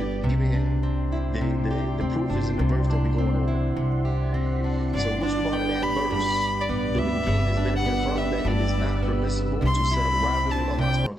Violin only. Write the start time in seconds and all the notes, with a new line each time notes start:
Already playing: D5
4.95 D5
5.24 D5
5.53 G5
5.82 B5
6.13 B5
6.60 D5
6.99 E5
7.76 F#5
8.18 E5
8.47 D5
9.66 C6
9.94 B5
10.51 A5
10.81 G5